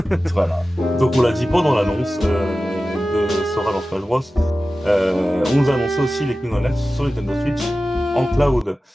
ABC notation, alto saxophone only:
X:1
M:4/4
L:1/8
Q:"Swing" 1/4=56
K:Eb
V:1 name="Alto saxophone"
z C E2 =E ^G2 z | z E G2 z D F2 |]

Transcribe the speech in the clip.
Voilà. Donc on l'a dit pendant l'annonce euh, de Sora dans Smash Bros. Euh, on nous a annoncé aussi les King of sur Nintendo Switch en cloud.